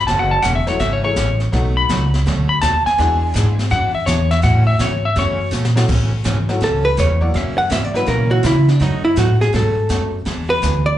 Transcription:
0.07 F#1 C#3 E3 A3 C#4 F#4 A5, brush sweep, kick, snare
0.19 F#5
0.31 A5
0.42 E1 C#3 E3 A3 C#4 F#4 F#5, kick, snare, hi-hat pedal
0.55 E5
0.67 F#3 A3 C#4 E4 F#4 C#5, muted upright bass stroke, snare
0.79 G#1 C#3 E3 A3 C#4 F#4 E5, brush sweep, kick, snare
0.93 C#5
1.03 F#3 A3 C#4 E4 G#4 C#5
1.16 A1 C#3 E3 A3 C#4 F#4, kick, snare, hi-hat pedal
1.40 snare
1.52 B1 B2 F#3 A3 B3 D#4 F#4, brush sweep, kick, snare
1.77 B5
1.89 C#2 B2 F#3 A3 D#4 F#4, kick, snare, hi-hat pedal
2.14 snare
2.26 D2 B2 F#3 A3 D#4 F#4, brush sweep, kick, snare
2.49 B5
2.61 D#2 B2 F#3 A3 D#4 F#4 A5, kick, snare, hi-hat pedal
2.86 G#5, muted upright bass stroke, snare
2.98 E2 E3 G#3 B3 D4 E4 F#4 G#4, brush sweep, kick, snare
3.34 G#2 E3 G#3 B3 D4 E4 G#4, kick, snare, hi-hat pedal
3.59 snare
3.70 F#2 E3 B3 D4 G#4 F#5, brush sweep, kick, snare
3.95 E5, muted upright bass stroke
4.06 E2 E3 B3 D4 G#4 C#5, kick, snare, hi-hat pedal
4.31 E5, snare
4.42 A2 C#3 E3 A3 C#4 F#4 F#5, brush sweep, kick, snare
4.67 E5
4.79 G#2 C#3 E3 A3 C#4 F#4 C#5, kick, snare, hi-hat pedal
5.05 E5
5.16 F#2 C#3 E3 A3 C#4 F#4 C#5, brush sweep, kick, snare
5.51 A#2 C#3 E3 A3 C#4 F#4, snare, hi-hat pedal
5.65 snare
5.76 F#3 A3 C#4 E4 F#4, snare
5.88 A2 C#3 E3 A3 C#4 F#4, brush sweep, kick, snare, crash
6.24 G#2 C#3 E3 A3 C#4 F#4, kick, snare, hi-hat pedal
6.49 F#3 A3 C#4 E4 F#4, snare
6.60 C#2 C#3 E3 A3 C#4 F#4 A4, brush sweep, kick, snare
6.85 B4
6.97 E2 C#3 E3 A3 C#4 F#4 C#5, kick, snare, hi-hat pedal
7.21 F#3 A#3 C#4 E4 F#4 D5
7.34 F#2 C#3 E3 A#3 C#4 F#4 E5, brush sweep, kick, snare
7.58 F#5
7.70 G#2 C#3 E3 A#3 C#4 F#4 E5, kick, snare, hi-hat pedal
7.85 D5
7.94 F#3 A#3 C#4 E4 F#4 B4, snare
8.06 A#2 C#3 E3 A#3 C#4 F#4 A#4, brush sweep, kick, snare
8.30 F#3 A#3 C#4 E4 F#4
8.43 C#3 E3 A#3 C#4 E4 F#4, kick, snare, hi-hat pedal
8.68 D4, snare
8.80 F#2 B2 F#3 A3 D#4 F#4, brush sweep, kick, snare
9.05 E4
9.16 A2 B2 F#3 A3 D#4 F#4, kick, snare, hi-hat pedal
9.41 G#4, snare
9.53 G#2 B2 F#3 A3 D#4 F#4 A4, brush sweep, kick, snare
9.89 F#2 B2 F#3 A3 D#4 F#4, kick, snare, hi-hat pedal
10.25 E2 E3 B3 D4 G#4, brush sweep, kick, snare
10.50 B4
10.62 D2 E3 B3 D4 G#4, kick, snare, hi-hat pedal
10.86 D5

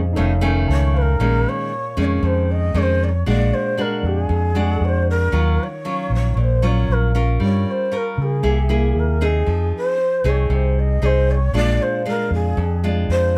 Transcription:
Already playing: F2 A#2 C#4 G#4 C5 D#5
0.13 F1 F2 D#3 A3 C#4 D#4 A4 C#5
0.19 F5
0.41 D#3 A3 C#4 G#5
0.68 C#2 C#5 A5
0.94 B4 F5
1.01 A#4
1.19 A#1 A#2 D#3 G#3 C#4
1.48 C#5
1.97 F2 D#3 G#3 C#4 D5
2.05 C#5
2.23 F2 C5
2.51 D#5
2.74 F2 D#3 G#3 C#4 C#5
2.82 C5
3.04 D5
3.08 C#5
3.26 A#1 A#2 G#3 D4 F#4 D5
3.53 C5
3.77 G#3 D4 F#4 A#4
4.03 F2 G4
4.21 G#4
4.29 F2
4.55 G#3 D4 F#4
4.81 F2 C#5
4.88 C5
5.10 A#4
5.32 D#2 D#3 F#3 C#4 F4
5.63 C#5
5.85 F#3 C#4 F4
6.10 A#1
6.15 C#5
6.33 A#1 A#2 C#5
6.40 C5 C#5
6.62 F#3 C#4 F4
6.66 D5
6.71 C#5
6.88 A#1
6.92 A#4
7.15 C#4 F4 A#4
7.40 G2 G3
7.44 C#5
7.70 C5
7.92 C#4 F4 A#4
7.97 A#4
8.18 C#3
8.22 G#4
8.43 C2 C3 A#3 E4 G#4
8.69 A#3 E4 G#4
8.95 D#2 A#4
9.21 C4 D#4 G#4
9.25 G#4
9.46 F2 F3
9.77 C5
10.24 C2 C4 D#4 G#4
10.29 C#5
10.46 C2 C3 C#5
10.54 C5
10.79 D#5
11.02 C2 C4 D#4 G#4 C5
11.31 C#5 D5
11.53 A#1 A#2 G#3 D4 F4 D5
11.82 C5
12.05 G#3 D4 F4 A#4
12.31 F2 G#4
12.57 F2
12.84 G#3 D4 F4
13.09 F2 C5

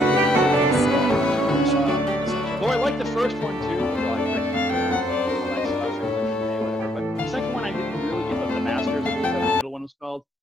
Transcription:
Already playing: F#1 F#2 F#4
0.00 A3 D4 A4 B4 F#5
0.16 G4 G5
0.34 F#1 F#2 C4 D4 F#4 A4 F#5
0.52 D4 D5
0.71 G1 G2 B3 D4 G4 B4
0.90 C#4 C#5
1.00 B3 B4
1.09 A1 A2 G3 A3 C#4 E4 A4 C#5
1.19 B3 B4
1.38 C#4 C#5
1.47 D2 D3 C#4 F#4 C#5
1.87 F#3 A3 D4 F#4 D5
2.07 G4
2.27 F#3 A3 F#4
2.46 E4
2.66 D2 D4 A4 F5
2.85 A3 D5
3.03 D4 F4 A#4
3.23 A3 C5
3.41 D2 G4 A#4
3.60 A2 A4
3.78 F2 F4 D5
3.98 A3 C5
4.17 D4 A4 D5
4.28 E5
4.35 A3 D5
4.54 F2 F5
4.72 F3 G5
4.90 F#2 C5 F#5
5.09 C4 D5
5.27 D4 F#4 A#4
5.46 C4 C5
5.57 D#5
5.64 G2 F4 A#4 D5
5.84 G4 A#4
6.03 A2 E4 A4 C#5
6.22 A3
6.41 E4
6.60 A3 F4
6.79 A2 G4
6.98 E3 A4
7.18 D2 F4 A4 F5
7.37 A3 D5
7.55 D4 G4 A#4
7.74 A3 C5
7.94 D2 F4 A#4
8.12 A2 A4
8.31 F2 F4 A4 D5
8.49 A3 C5
8.68 D4 D5
8.78 E5
8.86 A3 D5
9.04 F2 A4 F5
9.23 F3 G5
9.42 F#2 A5

